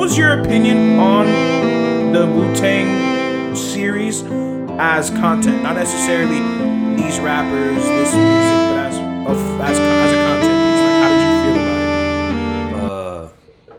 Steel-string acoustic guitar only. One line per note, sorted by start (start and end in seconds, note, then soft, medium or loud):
0.00 0.10 D2 medium
0.00 0.11 D3 medium
0.00 0.86 C4 medium
0.10 2.35 A2 medium
0.10 1.60 G4 medium
0.86 2.00 C4 medium
1.24 3.51 E3 medium
1.61 2.33 G4 medium
2.00 3.14 C4 medium
2.36 4.67 A2 medium
2.36 3.91 G4 medium
3.14 4.29 C4 medium
3.52 4.63 E3 medium
3.92 4.64 G4 medium
4.30 4.64 C4 medium
4.67 6.93 F2 medium
4.67 6.22 E4 medium
5.45 6.58 C4 medium
5.83 6.93 F3 medium
6.22 6.98 E4 medium
6.59 6.93 C4 medium
6.97 8.50 F2 medium
6.97 9.30 E4 medium
7.75 9.22 C4 medium
8.12 8.50 A2 medium
8.52 8.89 G2 medium
8.90 9.27 F2 medium
9.27 11.49 E2 medium
9.27 10.38 D3 medium
9.27 12.88 G3 medium
9.27 10.03 D4 medium
9.27 11.50 G4 medium
10.04 10.78 D4 medium
10.40 12.88 D3 medium
10.79 11.15 D4 medium
11.16 11.49 D4 medium
11.54 12.88 E2 medium
11.54 12.88 G4 medium
12.29 12.88 D4 medium